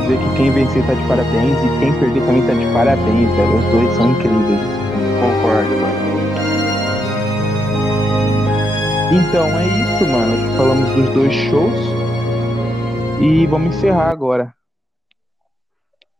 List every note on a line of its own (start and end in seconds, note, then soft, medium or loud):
0.00 0.72 G#2 medium
0.00 0.81 G#2 medium
0.00 0.45 D#3 soft
0.00 0.30 C4 medium
0.00 0.75 C4 medium
0.00 0.10 D#4 medium
0.00 0.74 D#4 medium
0.00 2.49 D#4 medium
0.00 0.74 C5 medium
0.00 0.81 C5 soft
0.00 0.10 D#5 medium
0.00 0.73 D#5 medium
0.09 0.77 F1 medium
0.09 0.77 F2 medium
0.09 0.79 G#3 medium
0.09 0.41 D#4 medium
0.09 0.44 F4 medium
0.09 2.19 G#4 medium
0.09 0.77 C5 medium
0.09 0.79 C5 medium
0.09 0.41 D#5 medium
0.09 0.79 C6 loud
0.44 0.79 D#3 medium
0.44 0.78 D#4 medium
0.61 2.82 D#3 medium
0.65 2.84 A#3 medium
0.70 2.78 F4 medium
0.74 2.88 A#3 medium
0.74 2.88 D#5 medium
0.78 2.88 D#2 medium
0.78 2.84 D#2 medium
0.78 1.13 F3 medium
0.78 1.48 D#4 medium
0.78 4.95 F4 medium
0.78 2.15 A#4 loud
0.78 1.47 D#5 medium
0.78 2.18 A#5 loud
1.14 1.70 A#2 medium
1.14 1.49 F3 medium
1.49 2.17 A#3 medium
1.49 1.83 F4 medium
1.49 1.81 F4 medium
1.49 2.17 A#4 medium
1.49 1.81 D#5 medium
1.84 2.40 A#3 medium
1.84 2.18 D#4 medium
2.18 2.87 A#3 medium
2.18 2.88 C#4 medium
2.18 2.53 F4 medium
2.18 2.50 F4 medium
2.18 2.88 G4 medium
2.18 2.87 A#4 medium
2.18 2.50 D#5 medium
2.18 2.52 F5 medium
2.52 2.88 A#2 medium
2.52 2.88 C#5 medium
2.52 2.87 C#6 medium
2.70 4.89 F2 medium
2.74 4.91 G#3 medium
2.79 4.93 F4 medium
2.83 4.89 C5 medium
2.88 4.27 F1 medium
2.88 4.91 F2 medium
2.88 4.27 F2 medium
2.88 4.91 G#3 medium
2.88 4.95 G#3 medium
2.88 3.57 C4 medium
2.88 3.23 F4 medium
2.88 3.22 G#4 medium
2.88 4.24 C5 medium
2.88 4.27 C6 medium
3.23 3.79 C3 medium
3.23 3.57 G#4 medium
3.58 4.26 F4 medium
3.58 3.89 F4 medium
3.58 4.26 G#4 medium
3.58 3.90 C5 medium
3.93 4.48 G#3 medium
4.26 4.94 G#1 medium
4.26 4.94 G#2 medium
4.26 4.60 F4 medium
4.26 4.58 F4 medium
4.26 4.94 F4 medium
4.26 4.95 G#4 medium
4.26 4.58 C5 medium
4.26 4.95 G#5 loud
4.60 4.95 C3 medium
4.60 4.94 C4 medium
4.77 6.98 G2 medium
4.81 8.71 C4 medium
4.86 8.76 D#4 medium
4.90 6.87 D#4 medium
4.90 8.80 C5 medium
4.90 9.15 C5 medium
4.95 7.04 G1 medium
4.95 7.01 G2 medium
4.95 7.05 G2 medium
4.95 5.62 G3 medium
4.95 5.28 C4 medium
4.95 5.63 D#4 medium
4.95 6.11 G4 loud
4.95 5.63 D#5 medium
4.95 6.32 G5 loud
5.29 5.85 G3 medium
5.29 5.63 D#4 medium
5.64 5.99 C4 medium
5.64 6.34 D#4 medium
5.64 5.96 D#4 medium
5.64 7.70 D#4 medium
5.64 5.96 C5 medium
5.64 7.04 C5 medium
6.00 7.05 A#3 medium
6.00 6.56 C4 medium
6.35 6.69 C#4 medium
6.35 6.66 D#4 medium
6.35 6.67 C5 medium
6.35 7.04 F5 loud
6.35 7.04 F6 loud
6.70 7.04 G3 medium
6.70 7.03 C4 medium
6.87 8.97 G#2 medium
6.91 10.81 C3 medium
6.96 10.86 G#4 medium
7.00 7.38 C4 medium
7.00 10.90 D#5 medium
7.04 9.12 G#1 medium
7.04 9.12 G#2 medium
7.04 7.72 G#3 medium
7.04 9.12 G#4 medium
7.04 7.73 C5 medium
7.04 8.43 D#5 medium
7.04 8.46 D#6 medium
7.38 7.74 C#3 medium
7.38 7.95 D#3 medium
7.74 8.09 C4 medium
7.74 8.45 C4 medium
7.74 8.46 D#4 medium
7.74 8.06 G#4 medium
7.74 8.46 G#4 medium
7.74 8.07 C5 medium
8.10 8.46 A#3 medium
8.10 8.67 C4 medium
8.46 8.81 G#3 medium
8.46 8.80 C4 medium
8.46 9.17 D#4 medium
8.46 8.78 G#4 medium
8.46 8.78 C5 medium
8.46 9.83 C5 medium
8.46 9.16 G#5 medium
8.46 9.16 G#6 loud
8.81 9.16 D#3 medium
8.81 9.14 C4 medium
8.98 11.15 G#2 medium
9.03 12.93 G#3 medium
9.07 11.11 F4 medium
9.15 11.17 G#1 medium
9.15 11.17 G#2 medium
9.15 13.32 G#3 medium
9.15 9.49 C4 medium
9.15 10.50 F4 medium
9.15 13.36 F4 medium
9.15 11.17 G#4 medium
9.15 10.26 F5 loud
9.15 10.50 F6 loud
9.50 9.83 G#3 medium
9.50 10.06 G#3 soft
9.84 10.18 G#3 medium
9.84 10.15 F4 soft
9.84 10.51 C5 medium
9.84 10.15 C5 medium
10.18 10.53 A#3 medium
10.18 10.74 C4 soft
10.53 11.21 C4 medium
10.53 11.21 D#4 medium
10.53 10.84 F4 soft
10.53 11.19 C5 medium
10.53 10.84 C5 medium
10.53 10.86 F5 medium
10.53 10.86 F6 loud
10.87 11.21 G#3 soft
10.87 11.21 D#5 medium
10.87 11.21 D#6 medium
11.03 13.30 A#2 medium
11.08 14.12 A#3 soft
11.12 13.35 F4 soft
11.17 13.32 A#1 medium
11.17 13.36 C#3 medium
11.17 11.88 F4 medium
11.17 13.37 A#4 soft
11.17 11.54 A#4 medium
11.17 11.88 C#5 medium
11.17 12.61 C#6 medium
11.21 13.32 A#1 medium
11.21 13.32 A#2 medium
11.21 12.59 C#5 medium
11.55 12.11 F2 soft
11.55 11.89 A#4 medium
11.89 12.61 A#3 medium
11.89 13.32 F4 medium
11.89 12.21 F4 soft
11.89 12.22 A#4 soft
11.89 12.60 C#5 medium
12.24 12.83 C3 soft
12.61 12.94 F4 soft
12.61 13.36 F4 medium
12.61 12.94 A#4 soft
12.61 13.36 C5 medium
12.61 12.97 C#5 medium
12.61 13.36 C6 medium
12.97 13.35 F2 soft
12.97 13.35 C5 soft
13.18 14.12 C3 soft
13.22 14.12 C4 soft
13.26 14.12 D#4 soft
13.31 14.12 D#4 medium
13.31 14.12 D#5 soft
13.35 14.12 C2 soft
13.35 14.12 C2 medium
13.35 14.12 C3 soft
13.35 14.12 C4 soft
13.35 14.12 D#4 soft
13.35 14.11 G#4 medium
13.35 14.12 C5 soft
13.35 14.10 G#5 medium
13.73 14.12 G2 soft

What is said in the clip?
dizer que quem vencer tá de parabéns e quem perder também tá de parabéns, velho. Os dois são incríveis. Concordo, mano, muito. Então é isso, mano. Já falamos dos dois shows e vamos encerrar agora.